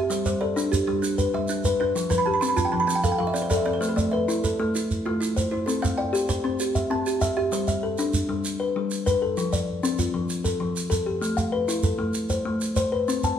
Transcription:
Already playing: G4 E5
0.10 G3 C5, shekere
0.26 G3 C5, shekere
0.41 A4 D5
0.56 D4, shekere
0.72 G4, shekere
0.87 G3 G4
1.02 D4, shekere
1.18 B4, shekere
1.34 G3 E5
1.48 D4, shekere
1.64 B4, shekere
1.80 D4 B4
1.96 F3, shekere
2.10 F3 B4, shekere
2.18 B5
2.26 G4 A5
2.34 B5
2.41 C4 C6, shekere
2.49 B5
2.57 F4 A5, shekere
2.65 G5
2.72 F3 A5
2.80 B5
2.87 C4 A5, shekere
2.95 G5
3.04 A4 F5, shekere
3.12 G5
3.18 F3 F5
3.27 E5
3.34 C4 D5, shekere
3.42 C5
3.50 A4 D5, shekere
3.57 E5
3.65 C4 A4 D5
3.73 C5
3.81 A3 B4, shekere
3.89 A4
3.96 A3 D5, shekere
4.11 B4 E5
4.28 E4, shekere
4.44 A4, shekere
4.59 A3 A4
4.75 E4, shekere
4.91 shekere
5.06 A3 F4
5.21 E4, shekere
5.36 C5, shekere
5.51 E4 C5
5.66 C4 A4, shekere
5.82 C4 F5, shekere
5.97 D5 G5
6.13 G4, shekere
6.29 C5, shekere
6.44 C4 C5
6.60 G4, shekere
6.75 E5, shekere
6.90 C4 A5
7.06 G4, shekere
7.21 E5, shekere
7.37 G4 E5
7.52 G3 C5, shekere
7.68 E5, shekere
7.83 A4
7.98 D4, shekere
8.14 shekere
8.29 G3
8.45 shekere
8.60 B4
8.76 G3
8.91 shekere
9.06 B4, shekere
9.22 A4
9.37 F3, shekere
9.53 D5, shekere
9.83 C4, shekere
9.99 F4, shekere
10.14 F3
10.29 shekere
10.44 A4, shekere
10.60 F3
10.76 shekere
10.90 A4, shekere
11.06 G4
11.21 A3, shekere
11.37 F5, shekere
11.52 B4
11.68 E4, shekere
11.83 A4, shekere
11.99 A3
12.14 shekere
12.30 C5, shekere
12.45 A3
12.61 shekere
12.76 C5, shekere
12.92 B4
13.08 C4, shekere
13.23 A5, shekere

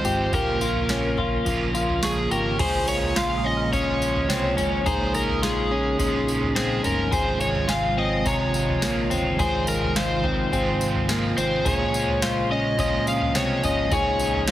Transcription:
Already playing: D#3 F3 G#3 C4 F4 C5
0.05 G#1 G4, floor tom, tambourine
0.32 A#1 A#2 C#3 F3 A#3 C#4 F4 G4 A#4, kick, floor tom, tambourine
0.61 C#4 F4, tambourine
0.66 A#3
0.76 floor tom
0.89 C#4, snare, tambourine
1.18 F4, kick, floor tom
1.45 A#1 F3 A#3 C#4, kick, floor tom, tambourine
1.50 F4
1.75 F4, tambourine
1.89 floor tom
2.02 F3 A#3 C#4 G#4 C#6, snare, tambourine
2.07 F4
2.31 G#1 G4 A#4, tambourine
2.58 A#1 A#2 C#3 F3 G#3 A#3 F4 G#4 C5, kick, floor tom, crash, tambourine
2.62 G#3 C#4 F4
2.88 C#5, tambourine
3.02 floor tom
3.16 F4 F5 C6, snare, tambourine
3.37 D#6
3.44 C#4 D#5
3.57 F6
3.71 F3 G#3 C#4 C#5, kick, floor tom, tambourine
3.76 F4
4.02 tambourine
4.16 floor tom
4.29 C2 F3 G#3 C4 C#4, snare, tambourine
4.33 F4
4.57 G#1 C#4, floor tom, tambourine
4.85 A#1 A#2 F3 G#3 C#4 D#4 F4 G#4 C5 A#5, kick, floor tom, tambourine
5.07 D#6
5.14 C#4 F4 A#4, tambourine
5.19 G#3
5.29 floor tom
5.42 F4 G#4, snare, tambourine
5.71 C#4
5.98 A#1 F3 G#3 C#4, kick, floor tom, tambourine
6.03 F4
6.28 tambourine
6.43 floor tom
6.55 F3 G#3 C4 C#4 G#4, snare, tambourine
6.60 F4
6.83 G1 C#4 A#4, floor tom, tambourine
7.11 G#1 G#2 C3 D#3 F3 G#3 C4 F4 G#4 C5, kick, floor tom, tambourine
7.39 G#3 C4 F4 C#5, tambourine
7.44 F3
7.55 floor tom
7.68 F4 F5 G#5, snare, tambourine
7.97 C4 D#5
8.25 C3 F3 G#3 C#5 A#5, kick, floor tom, tambourine
8.30 F4
8.54 tambourine
8.69 floor tom
8.81 A#1 F3 G#3 A#3, snare, tambourine
8.87 F4
9.10 G1 C4, floor tom, tambourine
9.37 G#1 G#2 D#3 F3 G#4 C5, kick, floor tom, tambourine
9.41 G#3 C4 F4
9.67 A#4, tambourine
9.83 floor tom
9.96 F4 C5, snare, tambourine
10.24 C4, kick, floor tom
10.50 G#1 F3 G#3 C4 G#5, kick, floor tom, tambourine
10.55 F4
10.81 tambourine
10.95 floor tom
11.08 F3 G#3 A#3 C4, snare, tambourine
11.13 F4
11.37 G#1 C4 C5, tambourine
11.65 A#1 A#2 C#3 F3 G#3 A#3 C#4 F4 G#4 C#5, kick, floor tom, tambourine
11.93 C#4 F4, tambourine
11.98 G#3
12.08 floor tom
12.22 F4 C5, snare, tambourine
12.51 C#4 D#5
12.77 F3 G#3 C#4 D#5 D#6, kick, floor tom, tambourine
12.82 F4
13.07 F5, tambourine
13.21 floor tom
13.34 C2 F3 G#3 C4 C#4 C#5, snare, tambourine
13.39 F4
13.63 G#1 C#4 D#5, floor tom, tambourine
13.90 A#1 A#2 F3 D#4 G#4 C#5, kick, floor tom, tambourine
13.95 G#3 C#4 F4
14.19 tambourine
14.34 floor tom
14.47 snare, tambourine

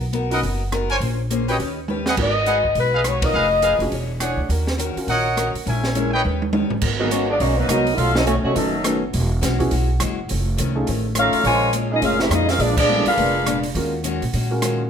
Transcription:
Already playing: B1
0.13 B3 D#4 F#4 A#4, closed hi-hat
0.30 C#4 D#4 F#4 A#4 B4 D#5 F#5, open hi-hat
0.42 F#1 B3 D#4 F#4 A#4, open hi-hat
0.72 B3 D#4 F#4 A#4, cross-stick, closed hi-hat
0.90 A#4 C5 C#5 G#5, open hi-hat
1.00 A#1 A#3 C#4 G#4 C5, open hi-hat
1.30 A#3 C#4 G#4 C5, closed hi-hat
1.48 C#4 F#4 G4 B4 C#5 D#5 G5, open hi-hat
1.59 D#2 D#3 C#4 G4 B4, open hi-hat
1.88 D#3 C#4 G4 B4, high tom
2.06 G#4 B4 D#5 F#5, snare
2.17 G#1 G#3 B3 D#4 F#4 A#4 B4, kick, crash
2.22 D#5
2.46 G#3 D#4 F#4 G#4 B4 D#5 F#5, closed hi-hat
2.64 kick
2.75 B1 G#3 D#4 F#4 B4, open hi-hat
2.79 B4
2.93 G#4 B4 D#5 F5
3.04 G#3 D#4 F#4 B4 C#5, cross-stick, closed hi-hat
3.22 B3 D#4 F4 A#4 D#5, kick, ride
3.33 F1 F3 D#4 G#4 B4 D#5 F5
3.62 F3 D#4 G#4 B4 D#5 F5, closed hi-hat
3.79 F1 C#4 D4 F#4 G#4, open hi-hat
3.91 E1 E3 D4 G#4 C#5, open hi-hat
4.20 E3 D4 G#4 C#5 D5 F#5, cross-stick, closed hi-hat
4.37 D2
4.49 D#2 D#3 C#4 F#4 A#4, open hi-hat
4.67 snare
4.78 D#3 C#4 F#4 A#4, closed hi-hat
4.96 C#4 F4 F#4 A#4, muted upright bass stroke, open hi-hat
5.07 A#1 D#3 C#4 F#4 A#4 C#5 D#5 F#5, open hi-hat
5.36 D#3 C#4 F#4 A#4, cross-stick, closed hi-hat
5.55 muted upright bass stroke, open hi-hat
5.65 A#1 A#2 G#3 C#4 E4 A#4 C#5 E5 G#5, open hi-hat
5.84 snare
5.94 A#2 G#3 C#4 E4 G#4 A#4, closed hi-hat
6.13 B4 C#5 D#5 G5
6.25 D#2 D#3 C#4 G4 B4, high tom
6.42 high tom
6.53 D#3 C#4 G4 B4, high tom
6.70 muted upright bass stroke, floor tom
6.82 G#1 G#3 B3 F#4 A#4, kick, crash
6.99 D#3 F#3 G#3 A#3 B3 D#4 F#4 A#4 B4
7.11 G#3 A#3 B3 C#4 D#4 F#4 A#4 C#5, closed hi-hat
7.29 B3 D4 F4 G#4 D5
7.40 B1 G#3 A#3 B3 C#4 D#4 F#4 A#4 C#5, open hi-hat
7.57 D#3 F#3 A#3 B3 D#4 B4
7.68 C2 F#3 G#3 B3 D#4 F#4 A#4 D#5, cross-stick, closed hi-hat
7.87 open hi-hat
7.97 B1 B2 D#3 A3 C#4 F4 F#4 A4 F5, open hi-hat
8.15 F#3 A3 C#4 D#4 F#4 A4 D#5, snare
8.25 B2 D#3 F#3 A3 C#4 D#4 F#4 C#5, closed hi-hat
8.43 C2 F#3 A3 C#4 D#4 F#4 C#5
8.53 F#1 B2 D#3 F#3 A3 B3 C#4 D#4 F#4 A4, open hi-hat
8.84 B2 D#3 A3 B3 C#4 D#4 F#4 B4, cross-stick, closed hi-hat
9.13 E1 E3 G#3 C#4 F#4, open hi-hat
9.41 B1 E3 G#3 C#4 F#4, snare, closed hi-hat
9.59 B3 C#4 E4 F#4 G#4, kick, open hi-hat
9.70 B1 E3 G#3 C#4 F#4, open hi-hat
10.00 F#1 E3 G#3 C#4 F#4, cross-stick, closed hi-hat
10.28 F1 F2 D#3 A3 C#4, open hi-hat
10.57 C2 F2 D#3 A3 C#4, closed hi-hat
10.75 A3 C#4 D#4 F4 G#4
10.87 A1 F2 D#3 A3 C#4, open hi-hat
11.15 F2 D#3 A3 C#4 F4, cross-stick, closed hi-hat
11.19 D#4 A4 C#5 F5
11.33 muted upright bass stroke, open hi-hat
11.44 A#1 A#2 C#3 F3 G#3 C#4 F4 A#4 C#5 G#5, open hi-hat
11.73 A#2 F3 G#3 C#4, closed hi-hat
11.91 G#3 A#3 B3 C#4 D#4 F4 G#4 D#5
12.01 F1 A#2 F3 G#3 C#4 F4 G#4 A#4 F5, open hi-hat
12.19 C#4 E4 G4 A#4 E5, snare
12.29 F2 A#2 F3 G#3 C#4 D#4 F4 G#4, cross-stick, closed hi-hat
12.33 B3 D#5
12.49 G#3 C#4 F4 G#4 A#4 F5, snare, open hi-hat
12.58 A#1 A#2 F3 G#3 B3 D4 F4 G#4 D5, open hi-hat
12.77 F3 G#3 B3 D4 F4 G#4 D5, kick, crash
12.87 A#2 G3 G#3 A#3 B3 C#4 D4 E4 A4
13.06 G#3 B3 D4 F4 G#4 A#4 B4 F5, muted upright bass stroke, open hi-hat
13.16 F1 A#2 G#3 B3 D4, open hi-hat
13.45 A#2 G#3 B3 D4, cross-stick, closed hi-hat
13.63 open hi-hat
13.75 D#2 D#3 G#3 C#4 F4 F#4 A#4, open hi-hat
14.04 D#3 G#3 C#4 F#4, closed hi-hat
14.22 A#2, open hi-hat
14.33 A#2 D#3 G#3 C#4 F#4, open hi-hat
14.50 G#3 C#4 F4 F#4 A#4
14.62 D#3 G#3 C#4 F#4, cross-stick, closed hi-hat

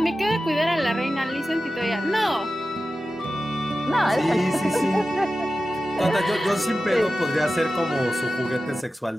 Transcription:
Already playing: D2 A2 F#3 A3 D4 F#4
0.03 A5
0.11 G5
0.21 A5
0.29 E2 E3 E4 B5
0.34 B2 G3
0.79 E6
0.83 G3
1.30 B3 F#6
1.78 G3 F#6
2.26 G4 E6
2.76 B3
3.19 F#4 D6
3.23 D2 A2 F#3
3.70 D4
4.15 A3 A5
4.60 A5
4.65 D4
5.06 A5
5.11 F#4
5.58 A3
5.98 F#4 B5
6.03 G#2 E3
6.48 B3 E6
6.95 F#6
7.00 E4
7.46 B3 E6
7.58 E6
7.91 F#6
7.96 G#4
8.45 E4

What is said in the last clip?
me queda cuidar a la reina Alicent y todavía, no, No, Sí, sí, sí. Tata, yo, yo sin pedo Sí. podría ser como su juguete sexual